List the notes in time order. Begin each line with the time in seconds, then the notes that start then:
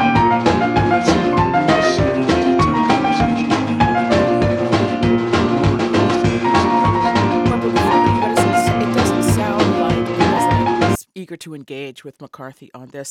Already playing: A#2
0.00 D#3 A#3 C#4 G4 G5, muted upright bass stroke, snare
0.15 A#1 A#2 F3 A#5, kick, snare
0.30 A#2 F3 F5, muted upright bass stroke, snare
0.39 snare
0.46 F2 A#2 F3 G3 G#3 D4 F4 G#5, snare, hi-hat pedal
0.61 A#2 F3 D4 F4 F5, muted upright bass stroke, snare
0.76 F2 G2 A#2 F3 G#5, kick, snare
0.84 snare
0.91 A#2 F3 F5, muted upright bass stroke, snare
1.00 snare
1.06 D#2 A#2 F3 G3 G#3 D4 F4, snare, hi-hat pedal
1.22 A#2 F3 D4 F4, muted upright bass stroke, snare
1.33 C6
1.37 F1 F2 C3 A5, kick, snare
1.53 F2 C3 F5, muted upright bass stroke, snare
1.61 snare
1.68 C2 F2 D3 D#3 A3 C4 F4 D#5 F5, snare, hi-hat pedal
1.76 D#5
1.82 F2 C3 C4 F4 D#5, snare
1.98 D2 F2 C3 D5, kick, snare
2.06 snare
2.14 F2 C3, muted upright bass stroke, snare
2.21 snare
2.28 D#2 F2 D3 D#3 A3 C4 F4, snare, hi-hat pedal
2.44 F2 C3 C4 F4, snare
2.59 D#2 D#3 A#3 C#6, kick, snare
2.74 D#3 A#3 A#5, muted upright bass stroke, snare
2.83 snare
2.88 A#2 D#3 G3 C4 C#4 G4 G5, snare, hi-hat pedal
3.04 D#3 A#3 C#4 G4 G5, muted upright bass stroke, snare
3.13 snare
3.20 C3 C#3 D#3 A#3 F5, kick, snare
3.28 snare
3.35 D#3 A#3, snare
3.44 snare
3.50 G#2 C#3 D#3 C4, snare, hi-hat pedal
3.66 D#3 A#3, muted upright bass stroke, snare
3.80 A#1 A#2 F3 G#5, kick, snare
3.95 A#2 F3 F5, muted upright bass stroke, snare
4.04 snare
4.10 F2 A#2 F3 G3 G#3 D4 F4 D5, snare, hi-hat pedal
4.27 A#2 F3 D4 F4, snare
4.41 F2 G2 A#2 F3 D5, kick, snare
4.49 snare
4.57 A#2 F3, muted upright bass stroke, snare
4.65 snare
4.72 G#2 A#2 F3 G3 G#3 D4 F4, snare, hi-hat pedal
4.87 A#2 F3 D4 F4, snare
5.03 A#1 A#2 F3, kick, snare
5.18 A#2 F3, snare
5.26 snare
5.32 F2 A#2 F3 G3 G#3 D4 F4, snare, hi-hat pedal
5.48 A#2 F3 D4 F4, snare
5.56 snare
5.63 F2 G2 A#2 F3, kick, snare
5.78 A#2 F3, muted upright bass stroke, snare
5.93 G#2 A#2 F3 G3 G#3 D4 F4, snare, hi-hat pedal
6.09 A#2 F3 D4 F4, snare
6.24 A#1 A#2 F3, kick, snare, crash
6.39 A#2 F3, snare
6.45 A#5, snare
6.54 F2 A#2 F3 G3 G#3 D4 F4 C#6, snare, hi-hat pedal
6.65 A#5
6.70 A#2 F3 D4 F4, snare
6.74 A#5, snare
6.84 F2 G2 A#2 F3 C#6, kick, snare
6.93 A#5, snare
7.00 A#2 F3, muted upright bass stroke, snare
7.05 F5 A#5, snare
7.15 G#2 A#2 F3 G3 G#3 D4 F4, snare, hi-hat pedal
7.30 A#2 F3 D4 F4, snare
7.45 A#1 A#2 F3, kick, snare
7.60 A#2 F3, muted upright bass stroke, snare
7.68 snare
7.76 F2 A#2 F3 G3 G#3 D4 F4 G#5, snare, hi-hat pedal
7.86 A5
7.91 A#2 F3 D4 F4 A#5, muted upright bass stroke, snare
8.06 F2 G2 A#2 F3, kick, snare
8.14 snare
8.21 A#2 F3 G#5, muted upright bass stroke, snare
8.29 snare
8.36 G#2 A#2 F3 G3 G#3 D4 F4 F5, snare, hi-hat pedal
8.51 A#2 F3 D4 F4 F5, snare
8.67 A#1 A#2 F3, kick, snare
8.82 A#2 F3, muted upright bass stroke, snare
8.90 snare
8.97 F2 A#2 F3 G3 G#3 D4 F4, snare, hi-hat pedal
9.13 A#2 F3, muted upright bass stroke, snare
9.28 F2 G2 A#2 F3, kick, snare
9.36 snare
9.44 A#2 F3, muted upright bass stroke, snare
9.52 snare
9.58 G#2 A#2 F3 G3 G#3 D4 F4, snare, hi-hat pedal
9.73 A#2 F3 D4 F4, snare
9.90 A#1 A#2 F3, kick, snare
10.05 A#2 F3, muted upright bass stroke, snare
10.13 snare
10.19 F2 A#2 F3 G3 G#3 D4 F4 G#5, snare, hi-hat pedal
10.32 A#2 F4 A5, snare
10.36 F3 D4 A#5, muted upright bass stroke
10.51 F2 G2 A#2 F3, kick, snare
10.59 snare
10.66 A#2 F3 G#5, muted upright bass stroke, snare
10.74 snare
10.81 G#2 A#2 F3 G3 G#3 D4 F4 F5, snare, hi-hat pedal